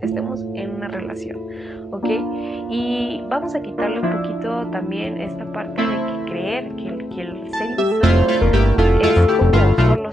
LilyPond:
<<
  \new Staff \with { instrumentName = "Soft synth lead" } { \time 4/4 \key f \major \tempo 4 = 120 r1 | r1 | r1 | r2. r8 g'16 a'16 |
c''8. bes'8. a'2 r8 | }
  \new Staff \with { instrumentName = "Synth keys" } { \time 4/4 \key f \major << { r1 | r1 | r1 | r2. a''8 e''8 |
r1 | } \\ { <a e' f'>1 | <bes d' f'>2.~ <bes d' f'>8 <bes d' f'>8 | <f d' e'>2.~ <f d' e'>8 <a c' e'>8~ | <a c' e'>2.~ <a c' e'>8 r8 |
<a e' f'>8 <a e' f'>8 <a e' g'>8 <a e' f'>8 <a e' f'>8 <a e' g'>8 <a e' f'>8 <a e' f'>8 | } >> }
  \new Staff \with { instrumentName = "Analog synth bass" } { \clef bass \time 4/4 \key f \major r1 | r1 | r1 | r1 |
f,,8 r16 f,,16 g,,8 f,,8 f,16 f,16 r16 f,,16 g,,8 b,,8 | }
>>